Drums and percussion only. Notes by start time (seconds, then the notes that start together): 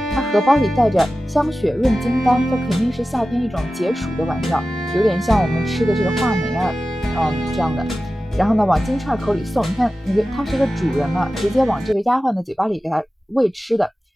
0.12 kick, closed hi-hat
0.56 closed hi-hat
0.99 snare, closed hi-hat
1.42 closed hi-hat
1.85 kick, closed hi-hat
2.28 closed hi-hat
2.71 snare, closed hi-hat
3.14 closed hi-hat
3.57 kick, closed hi-hat
4.01 closed hi-hat
4.43 snare, closed hi-hat
4.87 closed hi-hat
5.30 kick, closed hi-hat
5.74 closed hi-hat
6.17 snare, closed hi-hat
6.60 closed hi-hat
7.04 kick, closed hi-hat
7.46 closed hi-hat
7.90 snare, closed hi-hat
8.33 kick, closed hi-hat
8.76 kick, ride
9.20 ride
9.63 snare, ride
10.06 ride
10.49 kick, ride
10.92 ride
11.36 snare, ride
11.80 ride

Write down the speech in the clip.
他荷包里带着香雪润金丹，这肯定是夏天一种解暑的丸药，有点像我们吃的这个话梅啊，嗯，这样的。然后呢，往金钏口里送。你看，你他是一个主人啊，直接往这个丫鬟的嘴巴里给他喂吃的。